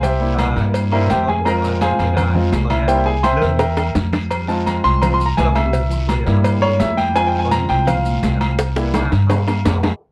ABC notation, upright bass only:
X:1
M:4/4
L:1/8
Q:1/4=168
K:Fm
V:1 name="Upright bass" clef=bass
C,,3 G,,3 F,,2- | F,,3 F,,3 C,,2- | C,,3 =E,,3 F,,2- | F,,3 C,,3 C,,2- |
C,,3 G,,3 F,,2- | F,,3 C,,3 C,,2- | C,,3 G,,3 F,,2 |]